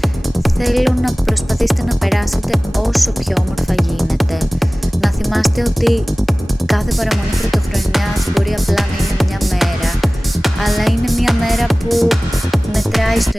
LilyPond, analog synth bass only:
\new Staff \with { instrumentName = "Analog synth bass" } { \clef bass \time 4/4 \key f \minor \tempo 4 = 144 r16 f,,16 f,,16 f,,16 r16 f,,16 f,,16 f,,16 r16 f,,16 ees,,16 f,,16 r16 f,,16 f,,16 f,,16 | r16 f,,16 f,,16 f,16 r16 f,,16 f,,16 f,,16 r16 aes,,16 aes,,16 aes,,16 r16 f,,16 f,,16 f,,16 | r16 f,,16 f,,16 f,,16 r16 f,,16 f,,16 f,,16 r16 f,,16 ees,,16 f,,16 r16 f,,16 f,,16 f,,16 | r16 f,,16 f,,16 f,16 r16 f,,16 f,,16 f,,16 r16 aes,,16 aes,,16 aes,,16 r16 f,,16 f,,16 f,,16 |
r16 f,,16 f,,16 f,,16 r16 f,,16 f,,16 f,,16 r16 f,,16 ees,,16 f,,16 r16 f,,16 f,,16 f,,16 | r16 f,,16 f,,16 f,16 r16 f,,16 f,,16 f,,16 r16 aes,,16 aes,,16 aes,,16 r16 f,,16 f,,16 f,,16 | r16 f,,16 f,,16 f,,16 r16 f,,16 f,,16 f,,16 r16 f,,16 ees,,16 f,,16 r16 f,,16 f,,16 f,,16 | r16 f,,16 f,,16 f,16 r16 f,,16 f,,16 f,,16 r16 aes,,16 aes,,16 aes,,16 r16 bes,,16 bes,,16 bes,,16 | }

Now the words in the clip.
Θέλω να προσπαθήσετε να περάσετε όσο πιο όμορφα γίνεται, να θυμάστε ότι κάθε παραμονή πρωτοχρονιάς μπορεί απλά να είναι μια μέρα, αλλά είναι μια μέρα που μετράει στο